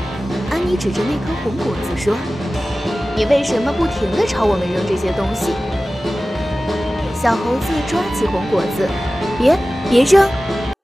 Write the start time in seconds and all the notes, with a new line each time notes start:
Already playing: C3 G3
0.00 C2 C4
0.12 C2 C3 G3, open hi-hat
0.29 C2 C3 G3, snare, open hi-hat
0.45 C2 C3 G3 C4, kick, open hi-hat
0.61 C2 C3 G3, kick, open hi-hat
0.76 C2 C3 G3, open hi-hat
0.94 C2 C3 G3 C4, snare, open hi-hat
1.10 C3 G3, kick, open hi-hat
1.26 F1 F2 C3 F3, kick, open hi-hat
1.42 F1 F2 C3, open hi-hat
1.58 F1 F2 C3, snare, open hi-hat
1.74 F1 F2 C3 F3, kick, open hi-hat
1.90 F1 F2 C3, kick, open hi-hat
2.06 F1 F2 C3 F3, open hi-hat
2.21 F1 F2 C3, snare
2.38 F2 C3, snare
2.53 G1 G2 D3 G3 D5, kick, crash
2.70 G1 D5, kick
2.85 G1 F5, snare, open hi-hat
3.01 G1, kick
3.16 G1 E5, kick, open hi-hat
3.34 E5
3.48 G1, snare, open hi-hat
3.64 D2
3.68 F5
3.79 F1 F2 C3 F3, kick, open hi-hat
3.96 D2 C5, kick
4.12 F1, snare, open hi-hat
4.28 F1, kick
4.43 D2, kick, open hi-hat
4.61 F1
4.75 A1, snare, open hi-hat
4.92 D2
5.06 C2 C3 G3 C4 E5, kick, open hi-hat
5.24 C2 F5, kick
5.41 C2 G5, snare, open hi-hat
5.56 C2, kick
5.72 C2 E5, kick, open hi-hat
5.87 D5
6.04 C2, snare, open hi-hat
6.19 G2 D#5
6.34 D#2 D#3 A#3 D#4, kick, open hi-hat
6.51 C3, kick
6.66 D#2, snare, open hi-hat
6.83 D#2, kick
6.99 C3, kick, open hi-hat
7.12 D#2
7.29 G2, snare, open hi-hat
7.45 D#2
7.59 G1 G2 D3 G3, kick, crash
7.64 G5
7.77 G1 G5, kick
7.93 G1 B5, snare, open hi-hat
8.09 G1, kick
8.24 G1 A5, kick, open hi-hat
8.42 G5
8.57 G1, snare, open hi-hat
8.73 G1
8.87 F1 F2 C3 F3 F5, kick, open hi-hat
9.05 D2 F5, kick
9.21 F1 A5, snare, open hi-hat
9.37 F1, kick
9.52 D2 G5, kick, open hi-hat
9.68 F1 G5
9.83 A1, snare, open hi-hat
9.99 B1
10.14 C2 C3 G3 C4, kick, open hi-hat
10.19 E5
10.32 C2 E5, kick
10.48 C2, snare, open hi-hat
10.65 C2 G5, kick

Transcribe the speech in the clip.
安妮指着那颗红果子说：“你为什么不停的朝我们扔这些东西？”小猴子抓起红果子，“别别扔！”